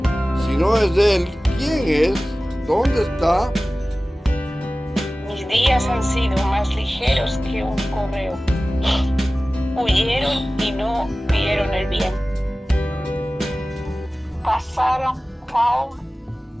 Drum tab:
HH |x-xxxxxx|x-xxxxxx|x-xxxxxx|x-xxxxxx|
SD |--o---o-|--o---o-|--o---o-|--o---o-|
BD |o---o---|o---o---|o---o---|o---o---|

HH |x-xxxxxx|
SD |--o---o-|
BD |o---o---|